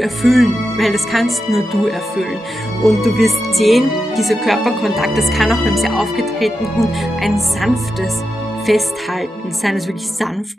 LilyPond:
<<
  \new Staff \with { instrumentName = "Violin section" } { \time 3/4 \key a \major \tempo 4 = 74 cis'''4. b''8 a''4 | cis'''4. b''8 a''4 | b''4. a''16 f''16 gis''4 | a''2~ a''8 r8 | }
  \new Staff \with { instrumentName = "Violin section" } { \time 3/4 \key a \major e''4 e''8 d''8 cis''4 | a'8 b'8 cis''8 dis''8 fis''8 cis''8 | d''8 e''8 d''4 cis''8 b'8 | cis''2~ cis''8 r8 | }
  \new Staff \with { instrumentName = "Viola section" } { \clef bass \time 3/4 \key a \major << { e'2. | dis'2. | f'2 e'4~ | e'2~ e'8. r16 | } \\ { cis16 e16 a16 e16 cis16 e16 a16 e16 cis16 e16 a16 e16 | dis16 fis16 a16 b16 a16 fis16 dis16 fis16 a16 b16 a16 fis16 | d16 f16 a16 d'16 a16 f16 d16 f16 e16 gis16 b16 d'16 | cis16 e16 a16 cis'16 a16 e16 cis16 e16 a16 cis'16 a16 e16 | } >> }
  \new Staff \with { instrumentName = "Cello section" } { \clef bass \time 3/4 \key a \major a,4 r2 | a,4 r2 | d,4 r4 e,4 | a,4 r2 | }
  \new Staff \with { instrumentName = "Double bass section" } { \clef bass \time 3/4 \key a \major a,,4 r2 | a,,4 r2 | d,4 r4 e,,4 | a,,4 r2 | }
>>